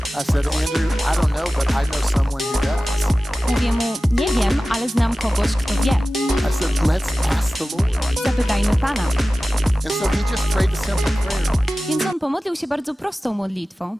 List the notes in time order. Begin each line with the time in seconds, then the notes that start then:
Already playing: D#3 B3 G#4
0.05 open hi-hat
0.20 shaker
0.29 B1, kick, shaker
0.43 shaker
0.52 open hi-hat
0.66 B4, shaker
0.76 kick, snare, shaker
0.90 G#1, snare, shaker
0.99 G#1, open hi-hat
1.13 shaker
1.22 G#1, kick, shaker
1.37 shaker
1.46 A#1, finger snap, open hi-hat
1.60 shaker
1.69 kick, snare, shaker
1.84 shaker
1.93 G#1, open hi-hat
2.07 shaker
2.16 kick, shaker
2.31 shaker
2.40 G#4, open hi-hat
2.54 G#1, shaker
2.63 G#4, kick, snare, shaker
2.78 shaker
2.87 G#1, open hi-hat
3.01 shaker
3.10 kick, shaker
3.24 shaker
3.33 A#1, finger snap, open hi-hat
3.48 G#4, shaker
3.57 G#4, kick, snare, shaker
3.71 shaker
3.80 open hi-hat
3.95 shaker
4.04 kick, shaker
4.18 F#4, finger snap, shaker
4.27 G#1, open hi-hat
4.42 shaker
4.51 G#1, kick, snare, shaker
4.65 snare, shaker
4.74 open hi-hat
4.88 shaker
4.97 G#1 C#4, kick, shaker
5.12 shaker
5.21 A#1, finger snap, open hi-hat
5.35 shaker
5.44 kick, snare, shaker
5.59 shaker
5.68 G#1, open hi-hat
5.82 shaker
5.91 kick, shaker
6.06 shaker
6.15 G#4, open hi-hat
6.29 G#1 F#4, shaker
6.38 F#4, kick, snare, shaker
6.52 shaker
6.61 G#1, open hi-hat
6.76 shaker
6.85 kick, shaker
6.99 shaker
7.08 A#1, finger snap, open hi-hat
7.23 shaker
7.32 kick, snare, shaker
7.46 shaker
7.55 open hi-hat
7.70 shaker
7.79 B1, kick, shaker
7.93 shaker
8.02 open hi-hat
8.16 B4, shaker
8.26 kick, snare, shaker
8.40 G#1, snare, shaker
8.49 G#1, open hi-hat
8.63 shaker
8.72 G#1, kick, shaker
8.87 shaker
8.96 A#1, finger snap, open hi-hat
9.10 shaker
9.19 kick, snare, shaker
9.34 shaker
9.43 G#1, open hi-hat
9.57 shaker
9.66 kick, shaker
9.81 shaker
9.90 G#4, open hi-hat
10.04 G#1, shaker
10.13 G#4, kick, snare, shaker
10.28 shaker
10.37 G#1, open hi-hat
10.51 shaker
10.60 kick, shaker
10.74 shaker
10.83 A#1, finger snap, open hi-hat
10.98 G#4, shaker
11.07 G#4, kick, snare, shaker
11.21 shaker
11.30 F#1, open hi-hat
11.45 shaker
11.54 kick, shaker
11.68 F#4, finger snap, shaker
11.77 open hi-hat
11.92 shaker
12.01 snare, shaker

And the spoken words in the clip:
I said, Andrew, I don't know, but I know someone who does. Mówię mu, nie wiem, ale znam kogoś, kto wie. I said, let's ask the Lord. Zapytajmy Pana. And so he just prayed a simple prayer Więc on pomodlił się bardzo prostą modlitwą.